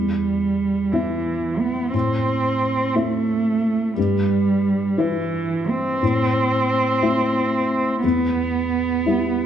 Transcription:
0, 0, Header, 1, 3, 480
1, 0, Start_track
1, 0, Key_signature, 1, "minor"
1, 0, Tempo, 680272
1, 1365, Time_signature, 6, 3, 24, 8
1, 6668, End_track
2, 0, Start_track
2, 0, Title_t, "Felt piano"
2, 0, Program_c, 0, 0
2, 0, Note_on_c, 0, 40, 34
2, 45, Control_c, 0, 64, 127
2, 618, Note_off_c, 0, 40, 0
2, 655, Note_on_c, 0, 59, 30
2, 656, Note_on_c, 0, 64, 30
2, 663, Note_on_c, 0, 76, 36
2, 1344, Note_off_c, 0, 59, 0
2, 1344, Note_off_c, 0, 64, 0
2, 1347, Note_off_c, 0, 76, 0
2, 1367, Note_on_c, 0, 45, 41
2, 1378, Control_c, 0, 64, 0
2, 1489, Control_c, 0, 64, 127
2, 2063, Note_off_c, 0, 45, 0
2, 2082, Note_on_c, 0, 60, 36
2, 2085, Note_on_c, 0, 64, 36
2, 2090, Note_on_c, 0, 76, 37
2, 2770, Note_off_c, 0, 60, 0
2, 2771, Note_off_c, 0, 64, 0
2, 2774, Note_off_c, 0, 76, 0
2, 2803, Note_on_c, 0, 43, 47
2, 2811, Control_c, 0, 64, 0
2, 2931, Control_c, 0, 64, 127
2, 3492, Note_off_c, 0, 43, 0
2, 3512, Note_on_c, 0, 71, 42
2, 3514, Note_on_c, 0, 64, 39
2, 3518, Note_on_c, 0, 76, 37
2, 4217, Note_off_c, 0, 71, 0
2, 4218, Note_off_c, 0, 64, 0
2, 4220, Note_off_c, 0, 76, 0
2, 4251, Note_on_c, 0, 45, 46
2, 4258, Control_c, 0, 64, 0
2, 4386, Control_c, 0, 64, 127
2, 4937, Note_off_c, 0, 45, 0
2, 4956, Note_on_c, 0, 57, 35
2, 4956, Note_on_c, 0, 76, 42
2, 4958, Note_on_c, 0, 64, 39
2, 5638, Note_off_c, 0, 57, 0
2, 5638, Note_off_c, 0, 76, 0
2, 5639, Note_off_c, 0, 64, 0
2, 5669, Note_on_c, 0, 40, 45
2, 5679, Control_c, 0, 64, 0
2, 5810, Control_c, 0, 64, 127
2, 6368, Note_off_c, 0, 40, 0
2, 6391, Note_on_c, 0, 55, 35
2, 6394, Note_on_c, 0, 64, 33
2, 6397, Note_on_c, 0, 76, 38
2, 6668, Note_off_c, 0, 55, 0
2, 6668, Note_off_c, 0, 64, 0
2, 6668, Note_off_c, 0, 76, 0
2, 6668, End_track
3, 0, Start_track
3, 0, Title_t, "Cello"
3, 0, Program_c, 1, 42
3, 0, Note_on_c, 1, 55, 57
3, 646, Note_on_c, 1, 52, 52
3, 657, Note_off_c, 1, 55, 0
3, 1126, Note_on_c, 1, 59, 56
3, 1137, Note_off_c, 1, 52, 0
3, 1364, Note_off_c, 1, 59, 0
3, 1368, Note_on_c, 1, 60, 69
3, 2087, Note_on_c, 1, 57, 71
3, 2097, Note_off_c, 1, 60, 0
3, 2801, Note_off_c, 1, 57, 0
3, 2813, Note_on_c, 1, 55, 65
3, 3521, Note_on_c, 1, 52, 69
3, 3532, Note_off_c, 1, 55, 0
3, 4017, Note_on_c, 1, 60, 79
3, 4027, Note_off_c, 1, 52, 0
3, 5665, Note_off_c, 1, 60, 0
3, 5669, Note_on_c, 1, 59, 78
3, 6668, Note_off_c, 1, 59, 0
3, 6668, End_track
0, 0, End_of_file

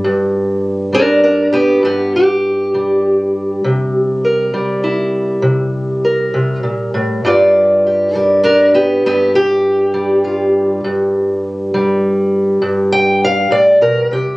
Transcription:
0, 0, Header, 1, 2, 480
1, 0, Start_track
1, 0, Tempo, 599401
1, 27, Time_signature, 12, 3, 24, 8
1, 11503, End_track
2, 0, Start_track
2, 0, Title_t, "Steel-string acoustic guitar"
2, 0, Program_c, 0, 25
2, 0, Note_on_c, 0, 55, 58
2, 35, Note_on_c, 0, 43, 73
2, 732, Note_off_c, 0, 55, 0
2, 741, Note_on_c, 0, 55, 58
2, 757, Note_on_c, 0, 62, 79
2, 758, Note_on_c, 0, 70, 93
2, 981, Note_off_c, 0, 62, 0
2, 982, Note_off_c, 0, 70, 0
2, 990, Note_on_c, 0, 62, 68
2, 993, Note_on_c, 0, 70, 74
2, 1219, Note_off_c, 0, 70, 0
2, 1222, Note_on_c, 0, 67, 96
2, 1226, Note_off_c, 0, 55, 0
2, 1229, Note_on_c, 0, 59, 85
2, 1231, Note_off_c, 0, 62, 0
2, 1454, Note_off_c, 0, 43, 0
2, 1463, Note_on_c, 0, 43, 70
2, 1467, Note_off_c, 0, 67, 0
2, 1470, Note_off_c, 0, 59, 0
2, 1479, Note_on_c, 0, 59, 71
2, 1484, Note_on_c, 0, 67, 77
2, 1716, Note_off_c, 0, 59, 0
2, 1718, Note_off_c, 0, 67, 0
2, 1729, Note_on_c, 0, 67, 84
2, 2197, Note_on_c, 0, 55, 64
2, 2910, Note_off_c, 0, 43, 0
2, 2918, Note_on_c, 0, 48, 77
2, 3162, Note_off_c, 0, 67, 0
2, 3400, Note_on_c, 0, 70, 48
2, 3629, Note_off_c, 0, 55, 0
2, 3633, Note_on_c, 0, 55, 57
2, 3873, Note_on_c, 0, 64, 51
2, 4332, Note_off_c, 0, 48, 0
2, 4342, Note_on_c, 0, 48, 74
2, 4832, Note_off_c, 0, 70, 0
2, 4842, Note_on_c, 0, 70, 48
2, 5066, Note_off_c, 0, 48, 0
2, 5076, Note_on_c, 0, 48, 65
2, 5307, Note_off_c, 0, 48, 0
2, 5310, Note_on_c, 0, 46, 60
2, 5552, Note_off_c, 0, 46, 0
2, 5558, Note_on_c, 0, 45, 71
2, 5765, Note_off_c, 0, 64, 0
2, 5769, Note_off_c, 0, 70, 0
2, 5796, Note_off_c, 0, 45, 0
2, 5801, Note_off_c, 0, 55, 0
2, 5802, Note_on_c, 0, 43, 82
2, 5804, Note_on_c, 0, 55, 50
2, 5815, Note_on_c, 0, 65, 58
2, 5819, Note_on_c, 0, 67, 50
2, 5826, Note_on_c, 0, 74, 57
2, 6296, Note_off_c, 0, 67, 0
2, 6299, Note_on_c, 0, 67, 46
2, 6512, Note_off_c, 0, 65, 0
2, 6512, Note_on_c, 0, 62, 81
2, 6523, Note_off_c, 0, 67, 0
2, 6523, Note_on_c, 0, 70, 94
2, 6525, Note_off_c, 0, 55, 0
2, 6528, Note_on_c, 0, 55, 61
2, 6745, Note_off_c, 0, 62, 0
2, 6753, Note_off_c, 0, 70, 0
2, 6755, Note_on_c, 0, 62, 80
2, 6763, Note_on_c, 0, 70, 91
2, 6993, Note_off_c, 0, 62, 0
2, 6997, Note_off_c, 0, 70, 0
2, 6999, Note_off_c, 0, 55, 0
2, 7002, Note_on_c, 0, 59, 72
2, 7006, Note_on_c, 0, 67, 78
2, 7237, Note_off_c, 0, 59, 0
2, 7238, Note_off_c, 0, 67, 0
2, 7252, Note_off_c, 0, 43, 0
2, 7255, Note_on_c, 0, 43, 76
2, 7257, Note_on_c, 0, 59, 81
2, 7260, Note_on_c, 0, 67, 94
2, 7481, Note_off_c, 0, 67, 0
2, 7483, Note_off_c, 0, 59, 0
2, 7490, Note_on_c, 0, 67, 108
2, 7958, Note_on_c, 0, 55, 71
2, 8202, Note_on_c, 0, 65, 47
2, 8647, Note_off_c, 0, 65, 0
2, 8657, Note_off_c, 0, 74, 0
2, 8673, Note_off_c, 0, 43, 0
2, 8683, Note_on_c, 0, 43, 75
2, 8919, Note_off_c, 0, 67, 0
2, 9392, Note_off_c, 0, 55, 0
2, 9401, Note_on_c, 0, 55, 64
2, 10094, Note_off_c, 0, 43, 0
2, 10103, Note_on_c, 0, 43, 71
2, 10350, Note_on_c, 0, 79, 99
2, 10587, Note_off_c, 0, 79, 0
2, 10606, Note_on_c, 0, 77, 87
2, 10813, Note_off_c, 0, 43, 0
2, 10816, Note_on_c, 0, 45, 63
2, 10826, Note_on_c, 0, 74, 80
2, 10835, Note_off_c, 0, 77, 0
2, 11058, Note_off_c, 0, 45, 0
2, 11061, Note_on_c, 0, 47, 64
2, 11064, Note_off_c, 0, 74, 0
2, 11067, Note_on_c, 0, 70, 84
2, 11298, Note_off_c, 0, 47, 0
2, 11301, Note_on_c, 0, 48, 62
2, 11305, Note_off_c, 0, 70, 0
2, 11314, Note_on_c, 0, 67, 78
2, 11503, Note_off_c, 0, 48, 0
2, 11503, Note_off_c, 0, 55, 0
2, 11503, Note_off_c, 0, 67, 0
2, 11503, End_track
0, 0, End_of_file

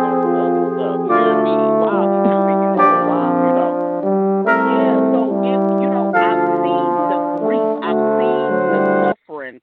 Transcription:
0, 0, Header, 1, 6, 480
1, 0, Start_track
1, 0, Tempo, 841515
1, 621, Time_signature, 4, 2, 24, 8
1, 3501, Tempo, 854701
1, 5177, End_track
2, 0, Start_track
2, 0, Title_t, "Cornet"
2, 0, Program_c, 0, 56
2, 0, Note_on_c, 0, 72, 64
2, 520, Note_off_c, 0, 72, 0
2, 617, Note_on_c, 0, 74, 70
2, 795, Note_off_c, 0, 74, 0
2, 1585, Note_on_c, 0, 74, 71
2, 1762, Note_off_c, 0, 74, 0
2, 2547, Note_on_c, 0, 76, 62
2, 2723, Note_off_c, 0, 76, 0
2, 3497, Note_on_c, 0, 77, 67
2, 3676, Note_off_c, 0, 77, 0
2, 4463, Note_on_c, 0, 78, 65
2, 5177, Note_off_c, 0, 78, 0
2, 5177, End_track
3, 0, Start_track
3, 0, Title_t, "Trumpet"
3, 0, Program_c, 1, 56
3, 0, Note_on_c, 1, 68, 66
3, 598, Note_off_c, 1, 68, 0
3, 625, Note_on_c, 1, 65, 59
3, 800, Note_off_c, 1, 65, 0
3, 1582, Note_on_c, 1, 67, 72
3, 1760, Note_off_c, 1, 67, 0
3, 2548, Note_on_c, 1, 70, 72
3, 2723, Note_off_c, 1, 70, 0
3, 3505, Note_on_c, 1, 69, 68
3, 3681, Note_off_c, 1, 69, 0
3, 4462, Note_on_c, 1, 72, 74
3, 5177, Note_off_c, 1, 72, 0
3, 5177, End_track
4, 0, Start_track
4, 0, Title_t, "French horn"
4, 0, Program_c, 2, 60
4, 0, Note_on_c, 2, 68, 68
4, 131, Note_off_c, 2, 68, 0
4, 138, Note_on_c, 2, 65, 70
4, 376, Note_off_c, 2, 65, 0
4, 379, Note_on_c, 2, 67, 68
4, 617, Note_on_c, 2, 65, 68
4, 626, Note_off_c, 2, 67, 0
4, 849, Note_off_c, 2, 65, 0
4, 853, Note_on_c, 2, 64, 61
4, 1086, Note_on_c, 2, 65, 70
4, 1095, Note_off_c, 2, 64, 0
4, 1332, Note_off_c, 2, 65, 0
4, 1336, Note_on_c, 2, 64, 70
4, 1578, Note_on_c, 2, 62, 68
4, 1587, Note_off_c, 2, 64, 0
4, 1825, Note_on_c, 2, 60, 71
4, 1833, Note_off_c, 2, 62, 0
4, 2061, Note_on_c, 2, 62, 72
4, 2070, Note_off_c, 2, 60, 0
4, 2387, Note_off_c, 2, 62, 0
4, 2543, Note_on_c, 2, 60, 76
4, 2999, Note_off_c, 2, 60, 0
4, 3024, Note_on_c, 2, 64, 76
4, 3494, Note_off_c, 2, 64, 0
4, 3503, Note_on_c, 2, 65, 79
4, 3980, Note_on_c, 2, 62, 78
4, 3988, Note_off_c, 2, 65, 0
4, 4453, Note_off_c, 2, 62, 0
4, 4456, Note_on_c, 2, 66, 78
4, 4935, Note_on_c, 2, 64, 69
4, 4943, Note_off_c, 2, 66, 0
4, 5177, Note_off_c, 2, 64, 0
4, 5177, End_track
5, 0, Start_track
5, 0, Title_t, "Trombone"
5, 0, Program_c, 3, 57
5, 0, Note_on_c, 3, 60, 91
5, 462, Note_off_c, 3, 60, 0
5, 614, Note_on_c, 3, 57, 93
5, 1093, Note_on_c, 3, 55, 97
5, 1101, Note_off_c, 3, 57, 0
5, 1571, Note_on_c, 3, 53, 98
5, 1580, Note_off_c, 3, 55, 0
5, 2294, Note_off_c, 3, 53, 0
5, 2298, Note_on_c, 3, 55, 89
5, 2533, Note_off_c, 3, 55, 0
5, 2536, Note_on_c, 3, 57, 99
5, 3009, Note_off_c, 3, 57, 0
5, 3013, Note_on_c, 3, 55, 91
5, 3488, Note_off_c, 3, 55, 0
5, 3498, Note_on_c, 3, 53, 93
5, 4204, Note_off_c, 3, 53, 0
5, 4213, Note_on_c, 3, 57, 86
5, 4393, Note_off_c, 3, 57, 0
5, 4465, Note_on_c, 3, 57, 92
5, 4823, Note_on_c, 3, 54, 73
5, 4831, Note_off_c, 3, 57, 0
5, 4931, Note_off_c, 3, 54, 0
5, 4935, Note_on_c, 3, 55, 81
5, 5177, Note_off_c, 3, 55, 0
5, 5177, End_track
6, 0, Start_track
6, 0, Title_t, "Bass trombone"
6, 0, Program_c, 4, 57
6, 0, Note_on_c, 4, 41, 58
6, 598, Note_off_c, 4, 41, 0
6, 622, Note_on_c, 4, 38, 73
6, 1020, Note_off_c, 4, 38, 0
6, 1578, Note_on_c, 4, 34, 66
6, 1982, Note_off_c, 4, 34, 0
6, 2549, Note_on_c, 4, 36, 73
6, 2945, Note_off_c, 4, 36, 0
6, 3509, Note_on_c, 4, 38, 61
6, 3904, Note_off_c, 4, 38, 0
6, 4469, Note_on_c, 4, 38, 63
6, 5177, Note_off_c, 4, 38, 0
6, 5177, End_track
0, 0, End_of_file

